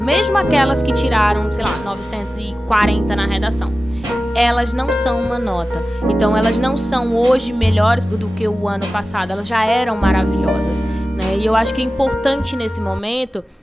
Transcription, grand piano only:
Already playing: G3 A#3 C4 D4 D#4 A#4
0.12 C5
0.42 E3 G#3 B3
0.47 D#4 B4
0.90 A#4
1.30 G#4
2.81 E3 G3 A#3 D4
4.09 A#4
4.88 C5
5.29 B4
5.70 A#4
6.02 D#3 F#3 A#3 C#4
6.08 G#4
9.67 A#4
10.01 D#3 G3 A#3 D4
10.48 D5
11.65 C5
12.06 A#4

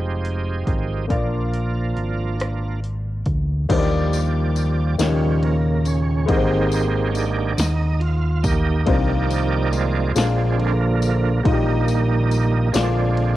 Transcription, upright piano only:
Already playing: G#3 D#4 F4 C5
1.08 A#2 A#3 D4 F4 D5
3.69 D#3 A#3 D4 D#4 G4 C5
3.78 D5
4.98 D#3 A#3 C#4 D#4 G4 C#5
6.26 G#2 G#3 C4 D#4 G4 A#4
6.37 C5
8.86 C3 A#3 D4 D#4 F4 C5
10.15 A#2 G#3 A#3 D4 F4 A#4
11.44 A#2 A#3 D#4 F4
11.53 G4
12.73 A#2 A#3 D4 F4 G#4 D5

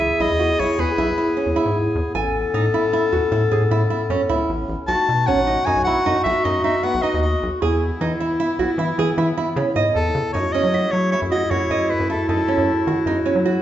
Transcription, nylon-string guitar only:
0.00 E4
0.20 E4
0.40 F#4
0.59 E4
0.79 G#4
0.98 E4
1.18 E4
1.37 C#4
1.56 E4
2.15 G#5
2.54 D#4
2.74 E4
2.93 E4
3.12 F#4
3.32 E4
3.51 G#4
3.71 E4
3.90 E4
4.10 C#4
4.29 E4
4.88 F#4
5.28 C#4
5.47 D#4
5.66 D#4
5.87 E4
6.06 D#4
6.26 F#4
6.45 D#4
6.64 D#4
6.83 B3
7.03 D#4
7.62 G#4
8.01 D#4
8.20 E4
8.40 E4
8.59 F#4
8.79 E4
8.99 G#4
9.18 E4
9.37 E4
9.57 C#4
9.76 D#5
10.34 D#4
10.54 C#4
10.74 F#4
11.13 E4
11.32 F#4
11.51 F#4
11.71 D#5
12.10 E4
12.29 D#4
12.48 C#4
12.87 F#4
13.07 D#4
13.26 C#4
13.45 F#4

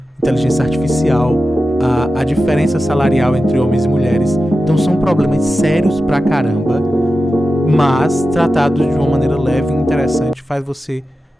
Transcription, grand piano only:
0.23 A#3 C#4 D#4 F#4
0.49 A#3 C#4 D#4 F#4
0.89 A#3 C#4 D#4 F#4
1.30 A#3 C#4 D#4 F4
1.56 A#3 C#4 D#4 F#4
1.97 A#3 C#4 D#4 F#4
2.37 G#3 C4 D#4 F4
2.64 G#3 C4 D#4 F4
3.04 G#3 C4 D#4 F4
3.44 G#3 C4 D#4 F4
3.71 G#3 C4 D#4 F4
4.11 G#3 C4 D#4 F4
4.51 G#3 C#4 D#4 F#4
4.78 G#3 C#4 D#4 F#4
5.18 G#3 C#4 D#4 F#4
5.58 G#3 C#4 D#4 F4
5.85 G#3 C#4 D#4 F#4
6.25 G#3 C#4 D#4 F#4
6.66 A#3 C#4 F4 F#4
6.93 A#3 C#4 F4 F#4
7.33 A#3 C#4 F4 F#4
7.73 A#3 C#4 F4 F#4
7.99 A#3 C#4 F4 F#4
8.40 A#3 C#4 F4 F#4
8.80 A#3 C#4 D#4 F#4
9.06 A#3 C#4 D#4 F#4
9.47 A#3 C#4 D#4 F#4
9.87 A#3 C#4 D#4 F#4
10.14 A#3 C#4 D#4 F#4

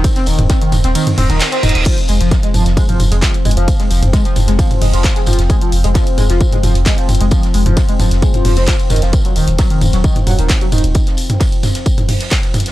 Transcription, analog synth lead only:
0.16 C4
0.27 D#3
0.50 C4
0.61 D#3
0.84 C4
0.95 D#3
1.18 C4
1.30 D#3
1.52 C4
1.63 D#3
1.86 F3
2.09 G#3
2.21 F3
2.43 G#3
2.54 F3
2.77 G#3
2.89 F3
3.12 G#3
3.22 F3
3.45 G#3
3.57 F3
3.80 G#3
3.90 F3
4.13 G#3
4.25 F3
4.48 G#3
4.59 F3
4.81 G#3
4.93 F3
5.16 G#3
5.27 F3
5.50 G#3
5.61 F3
5.84 G#3
5.95 F3
6.18 G#3
6.30 F3
6.52 G#3
6.63 F3
6.86 G#3
6.98 F3
7.21 G#3
7.31 F3
7.54 G#3
7.66 F3
7.89 G#3
8.00 F3
8.22 G#3
8.34 F3
8.45 F3
8.57 C4
8.68 F3
8.91 D#3
9.02 F3
9.25 F#3
9.36 D#3
9.59 F#3
9.71 D#3
9.93 F#3
10.04 D#3
10.27 F#3
10.39 D#3
10.62 F#3
10.72 D#3

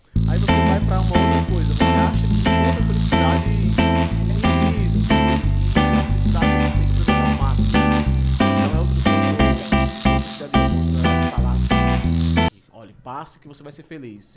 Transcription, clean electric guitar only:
0.48 C4 E4 A4
1.15 C4 E4 A4
1.80 C4 E4 A4
2.46 C4 E4 A4
3.12 C4 E4 A4
3.78 C4 E4 A4
4.44 C4 E4 G4
5.10 C4 E4 A4
5.76 B3 D4 G4
6.42 B3 D4 G4
7.08 B3 D4 G4
7.74 B3 D4 G4
8.40 C4 E4 G4
9.06 C4 E4 G4
9.39 C4 E4 G4
9.72 C4 E4 G4
10.05 C4 E4 G4
10.54 C4 E4 G4
11.04 B3 E4 G4
11.71 B3 E4 G4
12.37 B3 E4 A4

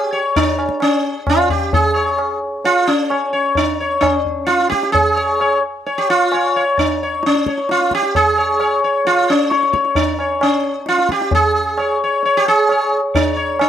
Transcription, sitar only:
Already playing: G4
0.13 C#5
0.36 D4
0.82 C#4
1.29 F4
1.50 G4
1.74 G#4
1.96 C#5
2.65 F4
2.87 C#4
3.11 C#5
3.33 C#5
3.57 D4
3.80 C#5
4.01 D4
4.13 C#4
4.47 F4
4.70 G4
4.92 G#4
5.16 C#5
5.41 C#5
5.86 C#5
5.98 G4
6.10 F4
6.34 C#5
6.56 C#5
6.79 D4
7.03 C#5
7.26 C#4
7.47 C#5
7.71 F4
7.95 G4
8.16 G#4
8.38 C#5
8.60 C#5
8.84 C#5
9.07 F4
9.30 C#4
9.52 C#5
9.73 C#5
9.96 D4
10.20 C#5
10.43 C#4
10.89 F4
11.12 G4
11.35 G#4
11.79 C#5
12.04 C#5
12.25 C#5
12.37 G4
12.48 G#4
12.71 C#5
13.15 D4
13.36 C#5
13.61 D4

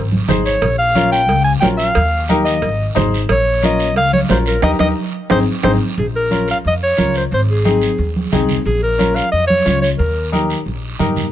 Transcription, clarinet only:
Already playing: C5
0.45 C#5
0.78 F5
1.12 G5
1.44 G#5
1.60 G5
1.77 F5
2.45 D#5
3.31 C#5
3.65 D#5
3.97 F5
4.13 C#5
4.31 C5
4.48 A#4
4.64 D#5
4.80 D#5
5.32 C5
5.64 C5
5.99 G#4
6.16 A#4
6.51 F5
6.67 D#5
6.83 C#5
7.17 C5
7.34 C5
7.51 G#4
8.66 G#4
8.83 A#4
9.15 F5
9.32 D#5
9.47 C#5
9.82 C#5
9.98 A#4

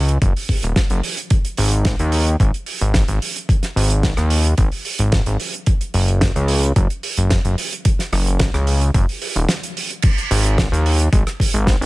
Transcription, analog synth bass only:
Already playing: C#2
0.22 F#1
0.63 D#1
0.91 F#1
1.58 G#1
2.00 D#2
2.40 G#1
2.81 G#1
3.08 G#1
3.76 G#1
4.17 D#2
4.58 G#1
4.99 G#1
5.27 G#1
5.94 F#1
6.36 C#2
6.76 F#1
7.18 F#1
7.45 F#1
8.13 F#1
8.54 C#2
8.94 F#1
9.36 D#1
10.31 G#1
10.72 D#2
11.13 G#1
11.54 G#1
11.81 G#1

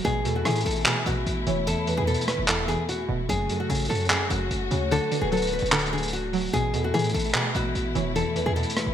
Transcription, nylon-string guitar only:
0.05 G#4
0.36 F#4
0.45 G#4
0.66 A4
0.87 G#4
1.07 F#4
1.67 A4
1.97 G#4
2.07 A4
2.28 B4
2.48 A4
2.68 G#4
2.89 F#4
3.29 G#4
3.60 F#4
3.70 G#4
3.89 A4
4.10 G#4
4.30 F#4
4.92 A4
5.21 G#4
5.33 A4
5.53 B4
5.72 A4
5.93 G#4
6.13 F#4
6.53 G#4
6.84 F#4
6.94 G#4
7.14 A4
7.35 G#4
7.56 F#4
8.16 A4
8.46 G#4
8.56 A4
8.76 B4

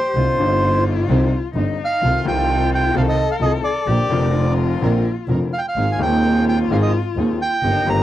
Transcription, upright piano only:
0.16 C2 C3 D3 G3 C4 D#4
0.38 G1 G2 G3 C4 D4
0.42 D#4
1.09 C2 C3 D3 G3 C4 D#4
1.55 G1 G2 D3 G3 C4 D#4
2.02 C2 C3 D#3 A3 C4 F4
2.23 C2 C3 D#3 A3 C4 F4
2.93 C2 C3 D#3 A3 C4 F4
3.39 C2 C3 D#3 A3 C4 F4
3.87 A#1 A#2 D3 A#3 C4 F4
4.08 F1 F2 D3 A#3 C4
4.13 F4
4.81 A#1 A#2 D3 A#3 C4 F4
5.28 F1 F2 D3 A#3 C4 F4
5.76 G#1 G#2 D#3 G#3 C4 G#4
5.98 D#1 D#2 D#3 G#3 C4
6.02 G#4
6.70 G#1 G#2 D#3 G#3 C4 G#4
7.17 D#1 D#2 D#3 G#3 C4 G#4
7.63 G1 G2 D#3 A#3 C4 G4
7.84 G1 G2 D#3 A#3 C4
7.89 G4

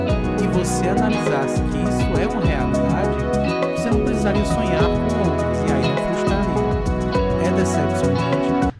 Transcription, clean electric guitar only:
0.07 B3 D#4 F#4
0.11 G#4 D#5
1.10 B3 D#4 F#4
1.15 G#4 D#5
1.99 C#4 E4 F#4 B4 F#5
2.42 C#4 E4 F#4
2.47 B4 D#5
3.45 C#4 E4 F#4
3.50 B4 D#5
4.35 C#4 E4 F#4 B4 F#5
4.77 B3 E4 F#4
4.82 G#4 D#5
5.83 B3 E4 F#4 G#4 D#5
6.25 B3 E4 F#4
6.29 G#4 D#5
7.12 B3 C#4 E4
7.17 F#4 C#5
8.16 B3 C#4 E4
8.20 F#4 C#5

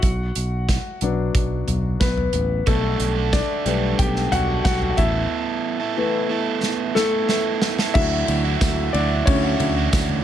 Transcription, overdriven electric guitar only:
2.66 B2 G3 A3 D4 A4
3.15 A3 D4 A4
3.65 G3 A3 D4 A4
4.31 G3 A3 D4 A4
4.64 G3 A3 D4 A4
4.97 A3 B3 E4 A4
5.80 B3 E4 A4
6.29 A3 B3 E4 A4
6.95 A3 B3 E4 A4
7.28 A3 B3 E4 A4
7.78 B3 E4 A4
7.95 D3 E3 A3 E4 F#4
8.44 D3 E3 A3 E4 F#4
8.94 E3 A3 E4 F#4
9.43 A3 E4 F#4
9.76 D3 E3 A3 E4 F#4

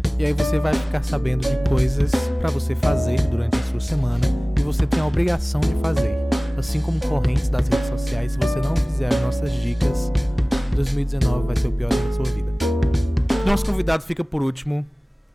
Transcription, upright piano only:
0.39 D4 D5
1.09 D3 A3
1.44 C#4 C#5
2.14 B3 B4
2.83 F#3 A3 C#4 D#4 D#5
4.23 F#3 A#3 C4
5.62 G#3 B3 E4
5.96 C#4 C#5
7.01 B3 B4
7.72 C#4 C#5
8.41 F#3 B3 D4 D5
9.11 C#4 C#5
9.82 F3 B3 C#4 B4
11.21 G#3 A3 E4
11.91 G#3 G#4
12.60 G3 A#3 C#4 E4 A#4
13.30 A3 A4

